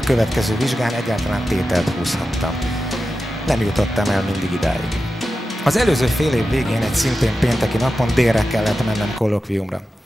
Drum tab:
CC |----------------|----------------|----------------|x---------------|
RD |x-x-x-x-x-x-x-x-|x-x-x-x-x-x-x-x-|x-x-x-x-x-x-----|--x-x-x-x-x-x-x-|
SD |----o-------o---|----o-------o---|----o----------o|----o-------o---|
T1 |----------------|----------------|------------o---|----------------|
T2 |----------------|----------------|--------------o-|----------------|
BD |o-o-----o-o-----|o-o-----o-o-----|o-o-----o-o--o--|o-o-----o-o-----|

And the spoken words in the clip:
következő vizsgán egyáltalán tételt húzhattam. Nem jutottam el mindig idáig. Az előző fél év végén egy szintén pénteki napon délre kellett mennem kollokviumra.